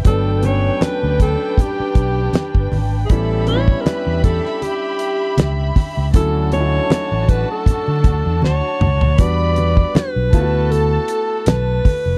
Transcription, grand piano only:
X:1
M:4/4
L:1/8
Q:"Swing 16ths" 1/4=79
K:D
V:1 name="Grand piano"
[F,A,B,D] [F,A,B,C]2 z4 z | [G,B,CE] [G,B,CDE]2 z4 z | [F,A,CE] [F,A,C^DE]2 z4 z | [G,B,DF]2 z [A,B,E=F^F]3 z2 |]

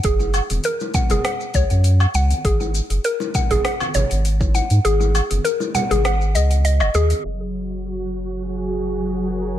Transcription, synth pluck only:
X:1
M:4/4
L:1/16
Q:"Swing 16ths" 1/4=100
K:F#mix
V:1 name="Synth pluck"
G4 A2 f G f2 c4 f2 | G4 A2 f G f2 c4 f2 | G4 A2 f G f z d z d d G z | z16 |]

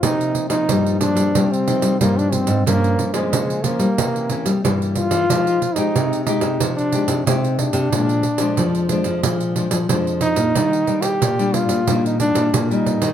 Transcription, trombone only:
X:1
M:4/4
L:1/16
Q:1/4=91
K:Cm
V:1 name="Trombone"
E3 E3 D3 C3 B, D C2 | B,3 A,3 B,6 z2 F2- | F3 E3 E3 D3 C2 D2- | D8- D2 z4 E2- |
E3 G3 F3 E D3 E3 |]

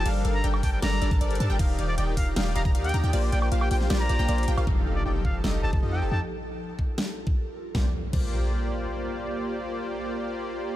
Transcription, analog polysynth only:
X:1
M:4/4
L:1/16
Q:1/4=156
K:Bb
V:1 name="Analog polysynth"
[G,DABf]2 [G,DABf]2 [G,DABg]2 [G,DABa]2 [G,DABd]2 [G,DABd] [G,DABa] [G,DABd]2 [G,DABa] [G,DABg] | [E,EGdf]2 [E,EGdf]2 [E,EGdg]2 [E,EGdb]2 [E,EGdf]2 [E,EGdf] [E,EGdb] [E,EGdf]2 [E,EGdb] [E,EGdg] | [B,FGcd]2 [B,FGcd]2 [B,FGcf]2 [B,FGcg]2 [B,FGcd]2 [B,FGcd] [B,FGcg] [B,FGcd]2 [B,FGcg] [B,FGcf] | [F,EGAf]2 [F,EGAf]2 [F,EGAg]2 [F,EGAa]2 [F,EGAe]2 [F,EGAe] [F,EGAa] [F,EGAe]2 [F,EGAa] [F,EGAg] |
z16 | [B,FGcd] z3 [B,FGcd]12- | [B,FGcd]16 |]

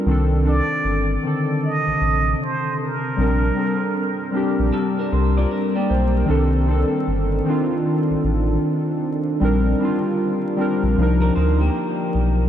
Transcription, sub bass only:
X:1
M:4/4
L:1/16
Q:"Swing 16ths" 1/4=77
K:Cdor
V:1 name="Sub bass" clef=bass
C,,3 z G,,,2 z3 A,,, A,,,2 z4 | B,,,2 z4 z B,,, z2 C,,2 z2 =B,,,2 | C,,3 z G,,,2 z3 A,,, A,,,2 z4 | B,,,2 z4 z B,,, C,,2 D,,2 z2 =B,,,2 |]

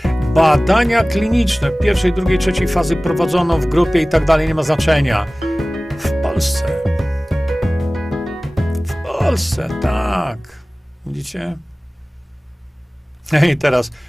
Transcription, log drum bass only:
X:1
M:4/4
L:1/16
Q:"Swing 16ths" 1/4=95
K:B
V:1 name="Log drum bass" clef=bass
B,,,3 B,,,3 C,,2 B,,,3 B,,, G,,,2 F,,,2 | F,,,4 z2 G,,,4 F,,,3 z C,,2- | C,,6 C,,2 C,,3 D,, C,,2 C,,2 | E,,4 z2 E,,4 E,,2 E,2 B,,,2 |
z16 |]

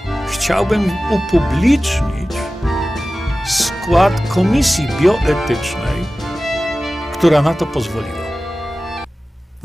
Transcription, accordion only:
X:1
M:2/4
L:1/16
Q:1/4=93
K:Dm
V:1 name="Accordion"
[B,DG]2 z [B,DF] z2 [B,DG] z | [A,DF]2 z [A,DG] z2 [A,DF] z | [B,EG]2 z [B,EB] z2 [B,EB] z | [^CEA]2 z [CEA] z2 [CEG] z |
[DFA]2 z [DFA] z2 [DFA] z | [DFA]8 | [E,B,G]8 |]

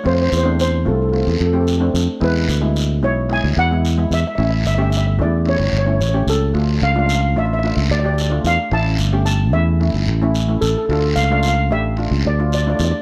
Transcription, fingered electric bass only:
X:1
M:4/4
L:1/16
Q:1/4=111
K:Dm
V:1 name="Fingered electric bass" clef=bass
F,,2 E,,4 C,,3 E,, F,,4 F,, z | E,,2 D,,4 =B,,,3 D,, E,,4 E,, z | A,,,2 G,,,4 E,,3 G,,, G,,,2 A,,,2 ^C,,2 | D,,2 ^C,,4 A,,,3 C,, D,,4 E,, z |
A,,,2 G,,,4 E,,3 G,,, A,,,4 A,,, z | D,,2 ^C,,4 A,,,3 C,, D,,4 E,, z |]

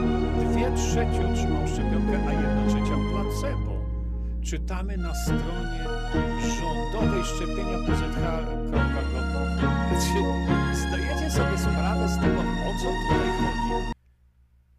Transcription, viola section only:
X:1
M:6/8
L:1/8
Q:3/8=69
K:Bbm
V:1 name="Viola section"
[B,G]6 | [A,E]6 | z6 | [K:Ebm] [B,B] z2 [B,B] [B,B] z |
[B,B] z2 [B,B] [B,B] z | [DB] z2 [DB] [DB] z | [DF] z2 [DF] [DF] z | [B,G] z2 [B,G] [B,G] z |]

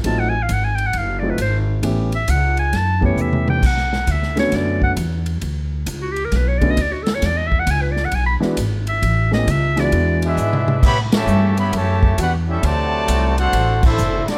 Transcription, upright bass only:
X:1
M:4/4
L:1/8
Q:"Swing" 1/4=133
K:Edor
V:1 name="Upright bass" clef=bass
A,,,2 ^G,,,2 F,,,2 G,,,2 | A,,,2 C,,2 F,,2 E,,2 | B,,,2 D,,2 F,,2 E,,2 | D,,2 C,,2 B,,,2 D,,2 |
E,,2 C,,2 B,,, z ^G,,,2 | A,,,2 C,,2 E,,2 ^G,,2 | [K:Dlyd] A,,2 =G,,2 F,,2 E,,2 | D,,2 =C,,2 A,,,2 F,,, z |]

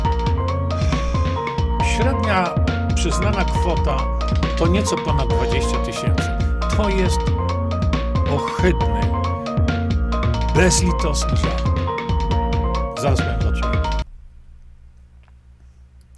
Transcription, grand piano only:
X:1
M:4/4
L:1/16
Q:1/4=137
K:Bbm
V:1 name="Grand piano"
[Bb]3 [cc'] [dd']2 [ee']2 [dd']2 [cc']2 [Bb]4 | [Bb]3 [cc'] [dd']2 [ee']2 [ff']4 [ee']4 | [Bb]3 [cc'] [dd']2 [ee']2 [dd']2 [cc']2 [Bb]4 | [Bb]3 [cc'] [dd']2 [ee']2 [ff']4 [ee']4 |
[Bb]3 [cc'] [dd']2 [ee']2 [dd']2 [cc']2 [Bb]4 | [Bb]3 [cc'] [dd']2 [ee']2 [ff']4 [ee']4 | [Bb]3 [cc'] [dd']2 [ee']2 [dd']2 [cc']2 [Bb]4 | [Bb]3 [cc'] [dd']2 [ee']2 [ff']4 [ee']4 |]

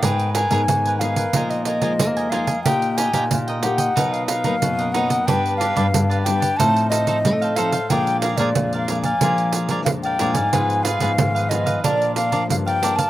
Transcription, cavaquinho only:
X:1
M:4/4
L:1/16
Q:1/4=91
K:Bbmix
V:1 name="Cavaquinho"
[AB_c]2 [ABca] [ABca] z [Bca] [ABca] [Bca] [FBea]2 [FBea] [FBea] z [Bea] [FBea] [Bea] | [GBeg]2 [GBeg] [GBeg] z [Beg] [GBeg] [Beg] [^D^A=B^d]2 [DABd] [DABd] z [ABd] [DABd] [ABd] | [DG=Bd]2 [DGBd] [DGBd] z [GBd] [DGBd] [GBd] [E=Acf]2 [EAcf] [EAcf] z [Acf] [EAcf] [Acf] | [ABdf]2 [ABdf] [ABdf] z [Bdf] [ABdf] [Bdf] [ABdf]2 [ABdf] [ABdf] z [Bdf] [ABdf] [Bdf] |
[FA_cf]2 [FAcf] [FAcf] z [Acf] [FAcf] [Acf] [DBdf]2 [DBdf] [DBdf] z [Bdf] [DBdf] [Bdf] |]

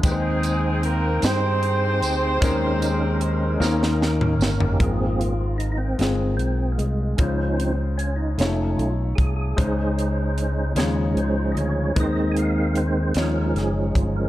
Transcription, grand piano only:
X:1
M:6/8
L:1/8
Q:3/8=50
K:Ab
V:1 name="Grand piano"
[A,E_c=cg]2 z [CEcg]2 z | [A,DEB]2 z [B,DEB]2 z | [A,CFB]2 z [A,CFA]2 z | [A,DFc]2 z [A,=A,EFd]2 z |
[A,DEc]2 z [A,EFd]2 z | [A,CE_c=c]2 z [A,EFd]2 z |]
V:2 name="Grand piano" clef=bass
E,3 z3 | E,3 E,3 | A,,3 z3 | D,3 z3 |
D,3 D,3 | E,3 E,3 |]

